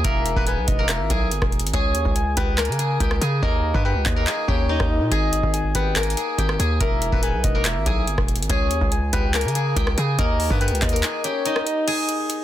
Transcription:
Already playing: D#4 G#4 G#5
0.04 E1 A#3 A#4 E5, kick, closed hi-hat
0.26 closed hi-hat
0.36 D#1 B3 B4, kick
0.47 B3 B4 G#5, closed hi-hat
0.57 B1
0.68 E1 D#5, kick, closed hi-hat
0.79 A#3 A#4
0.89 E5, cross-stick, clap, closed hi-hat
0.99 G#1
1.10 B1 G#4 G#5, kick, closed hi-hat
1.31 G1, closed hi-hat
1.42 E1, kick, cross-stick
1.52 closed hi-hat
1.59 G#1, closed hi-hat
1.67 closed hi-hat
1.73 C#2 G#4 C#5 G#5, kick, closed hi-hat
1.95 D#2, closed hi-hat
2.05 C#2, kick
2.16 G#5, closed hi-hat
2.37 C#2 B3 B4 G5, kick, closed hi-hat
2.58 A#3 A#4 G#5, cross-stick, clap, closed hi-hat
2.65 C#3, closed hi-hat
2.72 closed hi-hat
2.79 G#4 G#5, closed hi-hat
3.00 C#2 G4 G5, kick, closed hi-hat
3.11 cross-stick
3.21 C#3 G#4 G#5, closed hi-hat
3.42 D#2 A#3 A#4 D#5, kick
3.74 G2 B3 B4, kick
3.85 B3 B4 G5
3.95 C#2
4.06 D#2 D#5, kick, clap
4.16 A#3 A#4
4.27 G#4 G#5, clap
4.48 D#2 G4 C#5 G5, kick
4.69 D#4 D#5
4.80 D#2, kick, cross-stick
4.90 D#5
5.01 A#2
5.11 G#1 G#4 D#5 G#5, kick, closed hi-hat
5.33 closed hi-hat
5.43 G#1, kick
5.54 G#5, closed hi-hat
5.75 G#1 B3 B4 G5, kick, closed hi-hat
5.96 A#3 A#4 G#5, cross-stick, clap, closed hi-hat
6.03 closed hi-hat
6.10 closed hi-hat
6.17 G#4 G#5, closed hi-hat
6.38 G#1 G4 G5, kick, closed hi-hat
6.49 cross-stick
6.59 D#2 G#4 G#5, closed hi-hat
6.80 E1 A#3 A#4 E5, kick, closed hi-hat
7.02 closed hi-hat
7.12 D#1 B3 B4, kick
7.23 B3 B4 G#5, closed hi-hat
7.33 B1
7.44 E1 D#5, kick, closed hi-hat
7.55 A#3 A#4
7.65 E5, cross-stick, clap, closed hi-hat
7.76 G#1
7.86 B1 G#4 G#5, kick, closed hi-hat
8.07 G1, closed hi-hat
8.18 E1, kick, cross-stick
8.28 closed hi-hat
8.36 G#1, closed hi-hat
8.43 closed hi-hat
8.50 C#2 G#4 C#5 G#5, kick, closed hi-hat
8.71 D#2, closed hi-hat
8.81 C#2, kick
8.92 G#5, closed hi-hat
9.13 C#2 B3 B4 G5, kick, closed hi-hat
9.34 A#3 A#4 G#5, cross-stick, clap, closed hi-hat
9.41 C#3, closed hi-hat
9.48 closed hi-hat
9.55 G#4 G#5, closed hi-hat
9.76 C#2 G4 G5, kick, closed hi-hat
9.87 cross-stick
9.97 C#3 G#4 G#5, closed hi-hat
10.19 D#2 A#3 A#4 D#5, kick, closed hi-hat
10.40 open hi-hat
10.50 G2 B3 B4, kick
10.61 B3 B4 G5, closed hi-hat
10.68 C#2, closed hi-hat
10.75 closed hi-hat
10.82 D#2 D#5, kick, clap, closed hi-hat
10.89 A#4, closed hi-hat
10.93 A#3, closed hi-hat
11.03 G#4 G#5, clap, closed hi-hat
11.24 G4 C#5 G5, closed hi-hat
11.46 D#4 D#5, closed hi-hat
11.56 cross-stick
11.66 D#5, closed hi-hat
11.87 G#4 G#5, closed hi-hat, crash
12.09 closed hi-hat
12.30 closed hi-hat

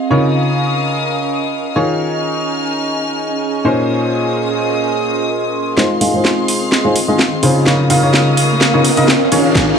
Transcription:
Already playing: C4 G#4 D#5 F5
0.11 C#3 C#4 D#4 F4 A#4 C#5 F5 D#6
0.31 A#4
1.76 D#3 C#4 D#4 F4 G#4 C#5 G#5 F6
1.96 G#4
3.65 A#2 A#3 C#4 D#4 F4 G#4 A#4 C5 D#6
4.12 A#4
4.32 C6
5.77 G#3 C4 D#4 F4 G#4 C5 F5 C6, snare, riser
6.01 G#3 D#4 F4 G#4 F5, open hi-hat
6.14 G#3 D#4 F4 G#4 C5
6.25 snare
6.48 open hi-hat
6.57 F5
6.72 snare
6.85 G#3 D#4 F4 G#4 C5
6.96 open hi-hat
7.08 G#3 D#4 F4 G#4 D#5
7.19 snare
7.43 C#3 D#4 F4 G#4 C5, open hi-hat
7.66 C#3 C#4 D#4 F4 A#4 C#5 F5 D#6, snare
7.90 C#3 D#4 F4 A#4 F5, open hi-hat
7.97 A#4
8.03 C#3 D#4 F4 A#4 C#5
8.14 snare
8.37 open hi-hat
8.61 snare
8.74 C#3 D#4 F4 A#4 C#5
8.85 open hi-hat
8.97 C#3 D#4 F4 A#4 D#5, open hi-hat
9.08 snare
9.32 D#3 D#4 F4 G#4 C#5 G#5 F6, open hi-hat
9.55 D#3 D#4 F4 G#4 C#5, kick, snare

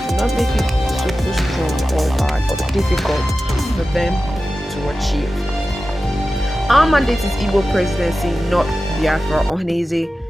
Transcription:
Already playing: C3 C4 D4 G4 C5 G5
0.09 kick, closed hi-hat
0.19 closed hi-hat
0.29 closed hi-hat
0.39 kick, open hi-hat
0.49 C2
0.59 C2 G5, kick, closed hi-hat
0.69 finger snap
0.89 C2, closed hi-hat
0.99 closed hi-hat
1.09 A#1, finger snap
1.19 A5, kick, open hi-hat
1.39 snare, clap, closed hi-hat
1.49 C2
1.69 C4 G4 C5, closed hi-hat
1.79 C2 G5, closed hi-hat
1.89 closed hi-hat
1.99 open hi-hat
2.19 A5, kick, closed hi-hat
2.29 finger snap
2.49 closed hi-hat
2.59 C2, closed hi-hat
2.69 C2, finger snap
2.79 C4 G4 C5 C6, kick, open hi-hat
2.99 snare, clap, closed hi-hat
3.29 kick, closed hi-hat
3.39 closed hi-hat
3.49 C2, closed hi-hat, high tom
3.59 kick, open hi-hat, mid tom
3.69 mid tom
3.79 G1 G3 D4 F4 A#4 G5, impact
3.89 finger snap
4.29 finger snap
4.39 A5
4.99 G5
5.39 F5
5.49 finger snap
5.89 finger snap
5.99 G5
6.99 G4 F5
7.09 finger snap
7.49 finger snap
7.59 G5
8.19 F5
8.59 A5
8.69 finger snap
9.09 finger snap
9.19 A#5

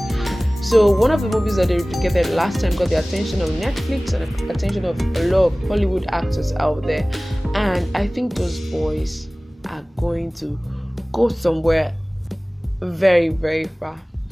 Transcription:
Already playing: D3 G3 A#3 F4
0.10 G1 A#3 D4 F4 G4 A#4, closed hi-hat, shaker
0.26 A#5, snare, clap, shaker
0.41 C2 D#3 C4 G4, kick, closed hi-hat, shaker
0.56 shaker
0.71 G3 C4 D#4 G4 C5 C6, closed hi-hat, shaker
0.88 kick, shaker
1.02 closed hi-hat, shaker
1.18 shaker
1.32 C2 G3 C4 D#4 G4 A#4 D#6, closed hi-hat
1.49 shaker
1.63 kick, closed hi-hat, shaker
1.79 closed hi-hat, shaker
1.93 G3 C4 D#4 G4 C5 G5, closed hi-hat, shaker
2.10 kick, shaker
2.24 cross-stick, snare, clap, closed hi-hat, shaker
2.40 closed hi-hat, shaker
2.54 A#1 G3 C4 D#4 G4 C5, closed hi-hat, shaker
2.71 snare, shaker
2.86 D#2, kick, closed hi-hat, downlifter
3.16 A#3 D#4 G4 A#4, closed hi-hat
3.33 kick
3.47 closed hi-hat
3.63 closed hi-hat
3.77 D2 A#3 D#4 G4 A#4, snare, clap, closed hi-hat
4.08 C2, kick, closed hi-hat
4.38 A#3 D#4 G4 A#4, closed hi-hat
4.55 A#1, kick
4.69 cross-stick, closed hi-hat
4.99 D#2 A#3 D#4 G4 A#4, closed hi-hat
5.16 snare, clap
5.30 G#1, kick
5.60 C4 D#4 G#4 A#4
5.77 kick
6.22 G#1 C4 D#4 G#4 C5
6.39 D5
6.53 D#5
6.83 C4 D#4 G#4 C5 F5
7.00 G5, kick
7.14 G#5, cross-stick, snare, clap
7.44 G1 C4 D#4 G#4 A#4 A#5
7.73 D#2 A#3 D#4 G4, kick, snare
7.78 A#4
8.34 D#2 A#3 D#4 G4, kick, crash
8.39 A#4

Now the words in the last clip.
So one of the movies that they replicated last time got the attention of Netflix and the attention of a lot of Hollywood actors out there, and I think those boys are going to go somewhere very very far.